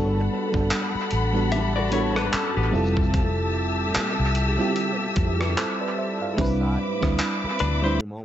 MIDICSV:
0, 0, Header, 1, 7, 480
1, 0, Start_track
1, 0, Tempo, 810811
1, 1859, Time_signature, 4, 2, 24, 8
1, 4741, End_track
2, 0, Start_track
2, 0, Title_t, "String section"
2, 0, Program_c, 0, 48
2, 0, Note_on_c, 0, 55, 89
2, 0, Note_on_c, 0, 78, 84
2, 0, Note_on_c, 0, 81, 78
2, 0, Note_on_c, 0, 83, 97
2, 1601, Note_off_c, 0, 55, 0
2, 1601, Note_off_c, 0, 78, 0
2, 1601, Note_off_c, 0, 83, 0
2, 1616, Note_on_c, 0, 67, 84
2, 1617, Note_on_c, 0, 76, 81
2, 1618, Note_on_c, 0, 88, 99
2, 3754, Note_off_c, 0, 81, 0
2, 3756, Note_off_c, 0, 67, 0
2, 3756, Note_off_c, 0, 76, 0
2, 3757, Note_off_c, 0, 88, 0
2, 3776, Note_on_c, 0, 83, 82
2, 3777, Note_on_c, 0, 60, 88
2, 3777, Note_on_c, 0, 76, 83
2, 3777, Note_on_c, 0, 86, 97
2, 4741, Note_off_c, 0, 60, 0
2, 4741, Note_off_c, 0, 76, 0
2, 4741, Note_off_c, 0, 83, 0
2, 4741, Note_off_c, 0, 86, 0
2, 4741, End_track
3, 0, Start_track
3, 0, Title_t, "Clean electric guitar"
3, 0, Program_c, 1, 27
3, 899, Note_on_c, 1, 76, 74
3, 903, Note_on_c, 1, 67, 68
3, 1031, Note_off_c, 1, 76, 0
3, 1033, Note_off_c, 1, 67, 0
3, 1040, Note_on_c, 1, 74, 85
3, 1044, Note_on_c, 1, 66, 76
3, 1135, Note_off_c, 1, 74, 0
3, 1137, Note_off_c, 1, 66, 0
3, 1141, Note_on_c, 1, 73, 88
3, 1144, Note_on_c, 1, 64, 74
3, 1272, Note_off_c, 1, 73, 0
3, 1274, Note_off_c, 1, 64, 0
3, 1280, Note_on_c, 1, 71, 94
3, 1284, Note_on_c, 1, 62, 80
3, 1375, Note_off_c, 1, 71, 0
3, 1377, Note_off_c, 1, 62, 0
3, 1380, Note_on_c, 1, 69, 88
3, 1383, Note_on_c, 1, 61, 70
3, 1511, Note_off_c, 1, 69, 0
3, 1513, Note_off_c, 1, 61, 0
3, 1520, Note_on_c, 1, 67, 83
3, 1523, Note_on_c, 1, 59, 67
3, 1747, Note_off_c, 1, 67, 0
3, 1749, Note_off_c, 1, 59, 0
3, 4500, Note_on_c, 1, 71, 85
3, 4503, Note_on_c, 1, 62, 70
3, 4632, Note_off_c, 1, 71, 0
3, 4633, Note_off_c, 1, 62, 0
3, 4640, Note_on_c, 1, 72, 87
3, 4643, Note_on_c, 1, 64, 73
3, 4735, Note_off_c, 1, 72, 0
3, 4736, Note_off_c, 1, 64, 0
3, 4741, End_track
4, 0, Start_track
4, 0, Title_t, "FM electric piano"
4, 0, Program_c, 2, 5
4, 0, Note_on_c, 2, 55, 105
4, 0, Note_on_c, 2, 59, 105
4, 0, Note_on_c, 2, 62, 97
4, 0, Note_on_c, 2, 66, 106
4, 0, Note_on_c, 2, 69, 118
4, 51, Control_c, 2, 64, 127
4, 230, Note_off_c, 2, 55, 0
4, 234, Note_off_c, 2, 59, 0
4, 237, Note_off_c, 2, 62, 0
4, 241, Note_off_c, 2, 66, 0
4, 244, Note_off_c, 2, 69, 0
4, 307, Note_on_c, 2, 55, 88
4, 313, Note_on_c, 2, 59, 78
4, 320, Note_on_c, 2, 62, 77
4, 325, Note_on_c, 2, 66, 76
4, 333, Note_on_c, 2, 69, 96
4, 682, Note_off_c, 2, 55, 0
4, 685, Note_off_c, 2, 59, 0
4, 689, Note_off_c, 2, 62, 0
4, 692, Note_off_c, 2, 66, 0
4, 695, Note_off_c, 2, 69, 0
4, 784, Note_on_c, 2, 55, 87
4, 790, Note_on_c, 2, 59, 82
4, 798, Note_on_c, 2, 62, 78
4, 804, Note_on_c, 2, 66, 84
4, 810, Note_on_c, 2, 69, 92
4, 1072, Note_off_c, 2, 55, 0
4, 1075, Note_off_c, 2, 59, 0
4, 1079, Note_off_c, 2, 62, 0
4, 1082, Note_off_c, 2, 66, 0
4, 1085, Note_off_c, 2, 69, 0
4, 1124, Note_on_c, 2, 55, 88
4, 1131, Note_on_c, 2, 59, 81
4, 1136, Note_on_c, 2, 62, 85
4, 1142, Note_on_c, 2, 66, 87
4, 1150, Note_on_c, 2, 69, 100
4, 1599, Note_off_c, 2, 55, 0
4, 1606, Note_on_c, 2, 55, 99
4, 1612, Note_on_c, 2, 60, 90
4, 1615, Note_off_c, 2, 59, 0
4, 1617, Note_off_c, 2, 62, 0
4, 1617, Note_on_c, 2, 64, 86
4, 1620, Note_off_c, 2, 66, 0
4, 1623, Note_off_c, 2, 69, 0
4, 1624, Note_on_c, 2, 65, 88
4, 1625, Control_c, 2, 64, 0
4, 1630, Note_on_c, 2, 69, 100
4, 1746, Control_c, 2, 64, 127
4, 2390, Note_off_c, 2, 55, 0
4, 2394, Note_off_c, 2, 60, 0
4, 2396, Note_off_c, 2, 64, 0
4, 2400, Note_off_c, 2, 65, 0
4, 2403, Note_off_c, 2, 69, 0
4, 2705, Note_on_c, 2, 55, 88
4, 2711, Note_on_c, 2, 60, 80
4, 2717, Note_on_c, 2, 64, 80
4, 2724, Note_on_c, 2, 65, 81
4, 2730, Note_on_c, 2, 67, 93
4, 2993, Note_off_c, 2, 55, 0
4, 2995, Note_off_c, 2, 60, 0
4, 2998, Note_off_c, 2, 64, 0
4, 3002, Note_off_c, 2, 65, 0
4, 3005, Note_off_c, 2, 67, 0
4, 3198, Note_on_c, 2, 71, 68
4, 3201, Note_on_c, 2, 67, 59
4, 3294, Note_off_c, 2, 71, 0
4, 3295, Note_off_c, 2, 67, 0
4, 3297, Note_on_c, 2, 72, 72
4, 3301, Note_on_c, 2, 69, 62
4, 3430, Note_off_c, 2, 72, 0
4, 3432, Note_off_c, 2, 69, 0
4, 3439, Note_on_c, 2, 74, 76
4, 3442, Note_on_c, 2, 71, 65
4, 3534, Note_off_c, 2, 74, 0
4, 3536, Note_off_c, 2, 71, 0
4, 3541, Note_on_c, 2, 76, 73
4, 3544, Note_on_c, 2, 72, 64
4, 3672, Note_off_c, 2, 76, 0
4, 3674, Note_off_c, 2, 72, 0
4, 3680, Note_on_c, 2, 77, 68
4, 3683, Note_on_c, 2, 74, 56
4, 3769, Note_on_c, 2, 55, 107
4, 3775, Note_on_c, 2, 60, 101
4, 3782, Note_on_c, 2, 62, 104
4, 3787, Control_c, 2, 64, 0
4, 3787, Note_on_c, 2, 64, 101
4, 3794, Note_on_c, 2, 71, 121
4, 3895, Control_c, 2, 64, 127
4, 3907, Note_off_c, 2, 77, 0
4, 3909, Note_off_c, 2, 74, 0
4, 4070, Note_off_c, 2, 55, 0
4, 4074, Note_off_c, 2, 60, 0
4, 4077, Note_off_c, 2, 62, 0
4, 4080, Note_off_c, 2, 64, 0
4, 4083, Note_off_c, 2, 71, 0
4, 4146, Note_on_c, 2, 55, 89
4, 4153, Note_on_c, 2, 60, 82
4, 4158, Note_on_c, 2, 62, 80
4, 4165, Note_on_c, 2, 64, 81
4, 4172, Note_on_c, 2, 71, 89
4, 4522, Note_off_c, 2, 55, 0
4, 4525, Note_off_c, 2, 60, 0
4, 4528, Note_off_c, 2, 62, 0
4, 4531, Note_off_c, 2, 64, 0
4, 4535, Note_off_c, 2, 71, 0
4, 4630, Note_on_c, 2, 55, 88
4, 4635, Note_on_c, 2, 60, 81
4, 4641, Note_on_c, 2, 62, 82
4, 4647, Note_on_c, 2, 64, 81
4, 4654, Note_on_c, 2, 71, 96
4, 4741, Note_off_c, 2, 55, 0
4, 4741, Note_off_c, 2, 60, 0
4, 4741, Note_off_c, 2, 62, 0
4, 4741, Note_off_c, 2, 64, 0
4, 4741, Note_off_c, 2, 71, 0
4, 4741, End_track
5, 0, Start_track
5, 0, Title_t, "Fingered electric bass"
5, 0, Program_c, 3, 33
5, 0, Note_on_c, 3, 31, 116
5, 157, Note_off_c, 3, 31, 0
5, 321, Note_on_c, 3, 31, 97
5, 411, Note_off_c, 3, 31, 0
5, 664, Note_on_c, 3, 33, 97
5, 1358, Note_off_c, 3, 33, 0
5, 1520, Note_on_c, 3, 33, 92
5, 1610, Note_off_c, 3, 33, 0
5, 1619, Note_on_c, 3, 29, 103
5, 2315, Note_off_c, 3, 29, 0
5, 2482, Note_on_c, 3, 36, 92
5, 2698, Note_off_c, 3, 36, 0
5, 3060, Note_on_c, 3, 41, 98
5, 3278, Note_off_c, 3, 41, 0
5, 3780, Note_on_c, 3, 36, 113
5, 3998, Note_off_c, 3, 36, 0
5, 4161, Note_on_c, 3, 38, 103
5, 4251, Note_off_c, 3, 38, 0
5, 4503, Note_on_c, 3, 38, 89
5, 4741, Note_off_c, 3, 38, 0
5, 4741, End_track
6, 0, Start_track
6, 0, Title_t, "Muted fingered electric bass strokes"
6, 561, Note_on_c, 9, 29, 45
6, 620, Note_off_c, 9, 29, 0
6, 1381, Note_on_c, 9, 29, 49
6, 1440, Note_off_c, 9, 29, 0
6, 2342, Note_on_c, 9, 29, 54
6, 2401, Note_off_c, 9, 29, 0
6, 4403, Note_on_c, 9, 29, 46
6, 4462, Note_off_c, 9, 29, 0
6, 4741, End_track
7, 0, Start_track
7, 0, Title_t, "Drums"
7, 320, Note_on_c, 9, 36, 86
7, 379, Note_off_c, 9, 36, 0
7, 415, Note_on_c, 9, 42, 65
7, 420, Note_on_c, 9, 39, 115
7, 474, Note_off_c, 9, 42, 0
7, 479, Note_off_c, 9, 39, 0
7, 655, Note_on_c, 9, 42, 63
7, 714, Note_off_c, 9, 42, 0
7, 899, Note_on_c, 9, 42, 70
7, 958, Note_off_c, 9, 42, 0
7, 1135, Note_on_c, 9, 42, 66
7, 1195, Note_off_c, 9, 42, 0
7, 1280, Note_on_c, 9, 37, 95
7, 1340, Note_off_c, 9, 37, 0
7, 1380, Note_on_c, 9, 39, 111
7, 1383, Note_on_c, 9, 42, 70
7, 1440, Note_off_c, 9, 39, 0
7, 1442, Note_off_c, 9, 42, 0
7, 1757, Note_on_c, 9, 36, 100
7, 1816, Note_off_c, 9, 36, 0
7, 1857, Note_on_c, 9, 42, 72
7, 1858, Note_on_c, 9, 36, 119
7, 1917, Note_off_c, 9, 36, 0
7, 1917, Note_off_c, 9, 42, 0
7, 2335, Note_on_c, 9, 42, 64
7, 2340, Note_on_c, 9, 39, 113
7, 2394, Note_off_c, 9, 42, 0
7, 2399, Note_off_c, 9, 39, 0
7, 2575, Note_on_c, 9, 42, 60
7, 2634, Note_off_c, 9, 42, 0
7, 2817, Note_on_c, 9, 42, 71
7, 2876, Note_off_c, 9, 42, 0
7, 3054, Note_on_c, 9, 42, 64
7, 3058, Note_on_c, 9, 36, 93
7, 3114, Note_off_c, 9, 42, 0
7, 3117, Note_off_c, 9, 36, 0
7, 3201, Note_on_c, 9, 37, 99
7, 3260, Note_off_c, 9, 37, 0
7, 3302, Note_on_c, 9, 39, 109
7, 3304, Note_on_c, 9, 42, 74
7, 3361, Note_off_c, 9, 39, 0
7, 3363, Note_off_c, 9, 42, 0
7, 3779, Note_on_c, 9, 36, 114
7, 3779, Note_on_c, 9, 42, 78
7, 3838, Note_off_c, 9, 36, 0
7, 3838, Note_off_c, 9, 42, 0
7, 4159, Note_on_c, 9, 36, 87
7, 4161, Note_on_c, 9, 37, 64
7, 4218, Note_off_c, 9, 36, 0
7, 4221, Note_off_c, 9, 37, 0
7, 4254, Note_on_c, 9, 42, 65
7, 4258, Note_on_c, 9, 39, 113
7, 4313, Note_off_c, 9, 42, 0
7, 4318, Note_off_c, 9, 39, 0
7, 4495, Note_on_c, 9, 42, 63
7, 4554, Note_off_c, 9, 42, 0
7, 4741, End_track
0, 0, End_of_file